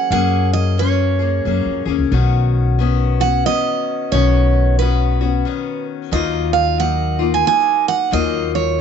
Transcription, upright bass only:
0.11 1.40 F#2 medium
1.45 1.63 F#2 medium
1.65 1.84 F2 soft
1.86 1.97 D#2 medium
1.99 2.10 C#2 medium
2.11 3.41 B1 medium
4.12 5.42 B1 medium
6.12 7.42 D#2 medium
8.12 8.80 D#2 medium

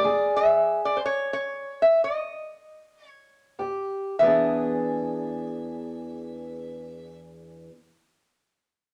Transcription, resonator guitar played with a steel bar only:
0.00 0.36 D5 loud
0.36 0.79 E5 medium
0.85 0.97 D5 medium
0.97 1.00 C5 medium
1.06 1.32 C#5 loud
1.33 1.83 C#5 medium
1.82 2.01 E5 medium
2.04 3.08 D#5 medium
3.08 3.58 C#5 medium
4.19 7.19 E5 medium

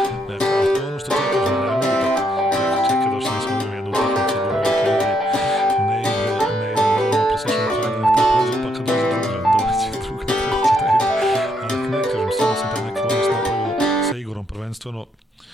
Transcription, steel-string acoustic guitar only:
0.04 0.73 G2 medium
0.40 0.61 D3 loud
0.40 0.61 G3 medium
0.40 0.62 B3 loud
0.40 0.61 G4 loud
0.62 0.76 B3 soft
0.62 0.75 G4 medium
0.75 1.09 D3 medium
1.10 1.31 D3 medium
1.10 1.32 G3 medium
1.10 1.32 B3 medium
1.10 1.31 G4 loud
1.32 1.46 B3 soft
1.32 1.45 G4 medium
1.46 2.14 C3 medium
1.82 2.03 E3 medium
1.82 2.03 G3 medium
1.82 2.04 C4 medium
1.82 2.03 E4 medium
2.04 2.18 C4 medium
2.04 2.16 E4 medium
2.17 2.85 G2 medium
2.52 2.73 E3 medium
2.52 2.74 G3 medium
2.52 2.74 C4 loud
2.52 2.74 E4 loud
2.76 2.89 C4 soft
2.76 2.88 E4 medium
2.89 3.56 C3 medium
3.25 3.45 D#3 medium
3.25 3.45 A#3 medium
3.25 3.45 C4 medium
3.25 3.46 G4 loud
3.47 3.59 C4 soft
3.47 3.59 G4 medium
3.60 4.27 G2 medium
3.95 4.15 D#3 medium
3.95 4.15 A#3 medium
3.95 4.15 C4 loud
3.95 4.15 G4 medium
4.16 4.29 C4 soft
4.16 4.28 G4 medium
4.29 4.97 G2 medium
4.65 4.86 D3 medium
4.65 4.86 G3 loud
4.65 4.86 B3 loud
4.65 4.84 G4 medium
4.86 4.99 B3 soft
4.86 4.99 G4 medium
5.00 5.32 D3 medium
5.33 5.68 D3 medium
5.33 5.69 G3 medium
5.33 5.69 B3 medium
5.33 5.69 G4 medium
5.70 6.38 G2 medium
6.04 6.26 D3 medium
6.04 6.27 G3 loud
6.04 6.27 B3 loud
6.04 6.26 G4 loud
6.27 6.41 B3 soft
6.27 6.40 G4 medium
6.40 6.75 D3 medium
6.76 6.98 D3 medium
6.76 6.98 G3 medium
6.76 6.98 B3 medium
6.76 6.97 G4 medium
6.98 7.12 B3 soft
6.98 7.11 G4 medium
7.12 7.46 D3 medium
7.48 7.68 D3 medium
7.48 7.69 A3 medium
7.48 7.69 D4 medium
7.48 7.69 F#4 loud
7.70 7.83 D4 soft
7.70 7.82 F#4 medium
7.83 8.50 A2 medium
8.17 8.38 D3 medium
8.17 8.39 A3 loud
8.17 8.39 D4 medium
8.17 8.38 F#4 loud
8.39 8.53 D4 medium
8.39 8.52 F#4 medium
8.52 9.20 C3 medium
8.88 9.22 E3 loud
8.88 9.22 G3 medium
8.88 9.22 C4 medium
8.88 9.22 E4 medium
9.23 9.57 B2 medium
9.59 9.93 A2 medium
9.93 10.61 G2 medium
10.28 10.50 D3 medium
10.28 10.50 G3 loud
10.28 10.50 B3 medium
10.28 10.50 G4 loud
10.52 10.65 B3 soft
10.52 10.64 G4 medium
10.64 10.98 D3 medium
11.00 11.21 D3 medium
11.00 11.21 G3 medium
11.00 11.21 B3 loud
11.00 11.20 G4 medium
11.21 11.35 B3 soft
11.21 11.34 G4 medium
11.35 11.69 B2 medium
11.69 12.04 C3 medium
12.04 12.38 D3 medium
12.39 12.73 D3 medium
12.39 12.74 A3 medium
12.39 12.74 D4 loud
12.39 12.75 F#4 loud
12.76 13.43 G2 medium
13.09 13.31 D3 medium
13.09 13.31 G3 medium
13.09 13.32 B3 loud
13.09 13.30 G4 loud
13.32 13.46 B3 soft
13.32 13.45 G4 medium
13.45 13.79 D3 medium
13.80 14.12 D3 medium
13.80 14.12 G3 medium
13.80 14.12 B3 medium
13.80 14.12 G4 medium

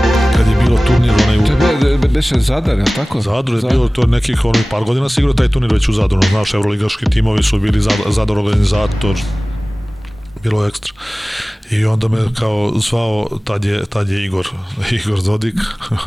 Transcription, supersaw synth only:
0.03 0.11 A#3 medium
0.03 0.11 F4 medium
0.03 0.11 G4 medium
0.03 0.11 C5 medium
0.03 0.11 A5 medium
0.13 0.32 A#3 medium
0.13 0.32 F4 medium
0.13 0.32 G4 medium
0.13 0.32 C5 medium
0.13 0.32 G5 medium
0.34 0.74 A#3 medium
0.34 0.74 F4 medium
0.34 0.74 G4 medium
0.34 0.74 C5 medium
0.34 0.74 F5 medium
0.76 1.06 A#3 medium
0.76 1.06 F4 medium
0.76 1.06 G4 medium
0.76 1.06 C5 medium
0.76 1.06 F5 medium
1.08 1.22 A#3 medium
1.08 1.22 F4 medium
1.08 1.22 G4 medium
1.08 1.22 C5 medium
1.08 1.22 F5 medium
1.39 1.58 A#3 medium
1.39 1.58 F4 medium
1.39 1.58 G4 medium
1.39 1.58 C5 medium
1.39 1.58 F5 medium
1.60 1.69 A#3 medium
1.60 1.69 F4 medium
1.60 1.69 G4 medium
1.60 1.69 C5 medium
1.60 1.69 A5 medium

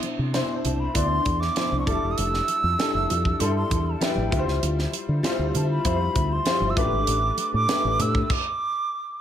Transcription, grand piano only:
0.00 0.10 B2 medium
0.00 0.10 D4 medium
0.00 0.10 E4 medium
0.00 0.11 C5 medium
0.33 0.71 B2 medium
0.33 0.72 D4 medium
0.33 0.72 E4 medium
0.33 0.72 C5 loud
0.94 1.33 B3 medium
0.94 1.33 D4 medium
0.94 1.33 E4 medium
0.94 1.33 D5 medium
1.56 1.87 B2 medium
1.56 1.85 D4 medium
1.56 1.86 E4 medium
1.56 1.87 C5 medium
1.86 2.60 G3 medium
1.86 2.60 D4 medium
1.86 2.61 E4 medium
1.86 2.61 A4 medium
2.79 3.17 G3 medium
2.79 3.17 D4 medium
2.79 3.17 E4 medium
2.79 3.17 A4 medium
3.39 3.78 G3 medium
3.39 3.78 D4 medium
3.39 3.78 E4 medium
3.39 3.78 A4 medium
4.01 4.29 G3 medium
4.01 4.32 D4 medium
4.01 4.30 E4 medium
4.01 4.31 B4 medium
4.31 5.05 G3 medium
4.31 5.05 E4 medium
4.31 5.06 F4 medium
4.31 4.39 B4 medium
4.39 5.09 C5 medium
5.23 5.61 G3 loud
5.23 5.62 E4 medium
5.23 5.62 F4 medium
5.23 5.62 C5 loud
5.84 6.23 G3 medium
5.84 6.23 E4 medium
5.84 6.23 F4 medium
5.84 6.23 C5 medium
6.46 6.77 G3 medium
6.46 6.77 E4 medium
6.46 6.77 F4 medium
6.46 6.77 C5 medium
6.76 7.50 A3 medium
6.76 7.50 D4 medium
6.76 7.51 G4 medium
6.76 7.51 B4 medium
7.68 8.07 A3 medium
7.68 8.07 D4 medium
7.68 8.07 G4 medium
7.68 8.07 B4 medium

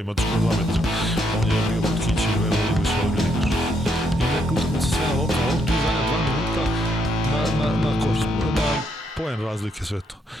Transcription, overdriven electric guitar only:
0.18 0.33 A2 medium
0.18 0.33 E3 loud
0.18 0.33 A3 medium
0.34 0.49 A2 medium
0.34 0.49 E3 medium
0.51 0.66 A2 medium
0.51 0.66 E3 medium
0.68 0.82 A2 medium
0.68 0.83 E3 medium
0.84 1.00 A2 medium
0.84 1.00 E3 loud
0.84 1.00 A3 medium
1.02 1.16 A2 medium
1.02 1.16 E3 medium
1.18 1.33 A2 medium
1.18 1.33 E3 medium
1.18 1.34 A3 loud
1.34 1.48 A2 medium
1.34 1.49 E3 medium
1.49 1.65 A2 medium
1.49 1.66 E3 medium
1.49 1.66 A3 medium
1.67 1.82 A2 medium
1.67 1.82 E3 medium
1.83 1.99 A2 medium
1.83 1.99 E3 medium
2.00 2.15 A2 medium
2.00 2.16 E3 medium
2.17 2.33 A2 medium
2.17 2.33 E3 loud
2.17 2.33 A3 loud
2.34 2.49 A2 medium
2.34 2.49 E3 medium
2.51 2.66 A2 medium
2.51 2.67 E3 medium
2.51 2.67 A3 medium
2.69 2.83 A2 medium
2.69 2.83 E3 medium
2.85 3.00 E3 medium
2.85 3.01 G#3 medium
2.85 3.01 B3 loud
3.02 3.16 E3 medium
3.02 3.16 G#3 medium
3.19 3.33 E3 medium
3.19 3.33 G#3 medium
3.36 3.50 E3 medium
3.36 3.51 G#3 medium
3.51 3.67 E3 loud
3.51 3.67 G#3 loud
3.51 3.68 B3 medium
3.70 3.84 E3 medium
3.70 3.84 G#3 medium
3.86 4.02 E3 medium
3.86 4.02 G#3 medium
3.86 4.02 B3 medium
4.04 4.19 E3 medium
4.04 4.19 G#3 medium
4.21 4.37 E3 medium
4.21 4.37 G#3 medium
4.21 4.38 B3 medium
4.39 4.54 E3 medium
4.39 4.55 G#3 medium
4.56 4.72 E3 medium
4.56 4.72 G#3 medium
4.74 4.90 E3 medium
4.74 4.91 G#3 medium
4.92 5.10 E3 medium
4.92 5.10 G#3 loud
4.92 5.10 B3 medium
5.11 5.28 E3 medium
5.11 5.28 G#3 medium
5.30 5.47 E3 medium
5.30 5.48 G#3 medium
5.30 5.48 B3 medium
5.48 5.66 E3 medium
5.48 5.66 G#3 medium
5.67 8.54 A2 medium
5.67 8.56 E3 medium
5.67 8.56 A3 medium
5.67 8.57 C#4 medium
5.67 8.58 E4 medium
5.67 8.59 A4 loud
8.55 8.73 A2 medium
8.55 8.73 E3 medium
8.55 8.74 A3 loud
8.55 8.74 C#4 loud
8.55 8.74 E4 medium
8.59 8.75 A4 loud

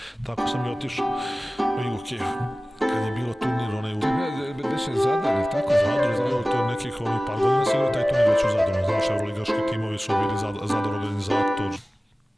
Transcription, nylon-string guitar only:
0.38 0.59 B3 medium
0.38 0.59 D4 medium
0.38 0.60 G4 medium
0.98 1.20 B3 medium
0.98 1.20 D4 medium
0.98 1.20 G4 medium
1.58 1.80 B3 medium
1.58 1.81 D4 medium
1.58 1.81 G4 medium
2.20 2.41 B3 medium
2.20 2.42 D4 medium
2.20 2.42 G4 medium
2.81 3.02 C4 medium
2.81 3.02 E4 medium
2.81 3.03 A4 medium
3.41 3.63 C4 medium
3.41 3.63 E4 medium
3.41 3.63 A4 medium
4.02 4.24 C4 medium
4.02 4.24 E4 medium
4.02 4.24 A4 medium
4.63 4.85 C4 medium
4.63 4.85 E4 medium
4.63 4.85 A4 medium
5.24 5.45 D4 medium
5.24 5.45 G4 medium
5.24 5.46 B4 medium
5.85 6.06 D4 medium
5.85 6.06 G4 medium
5.85 6.06 B4 medium
6.45 6.66 D4 medium
6.45 6.67 G4 medium
6.45 6.67 B4 medium
7.05 7.27 D4 medium
7.05 7.27 G4 medium
7.05 7.27 B4 medium
7.66 7.87 E4 medium
7.66 7.88 A4 medium
7.66 7.88 C5 medium
8.27 8.48 E4 medium
8.27 8.48 A4 medium
8.27 8.49 C5 medium
8.88 9.09 E4 medium
8.88 9.09 A4 medium
8.88 9.10 C5 medium
9.48 9.69 E4 medium
9.48 9.70 A4 medium
9.48 9.70 C5 medium
10.09 10.30 D4 medium
10.09 10.30 G4 medium
10.09 10.31 B4 medium
10.69 10.91 D4 medium
10.69 10.91 G4 medium
10.69 10.91 B4 medium
11.30 11.51 D4 medium
11.30 11.51 G4 medium
11.30 11.52 B4 medium

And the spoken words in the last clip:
tako sam i otišao u hokeju kad je bilo turnir onaj u... To je bio, beše Zadar, je li tako? Zadar je Zadar. bilo to nekih onaj par godina sigurno taj turnir već u Zadru, znaš, evroligaški timovi su bili Zadar organizator,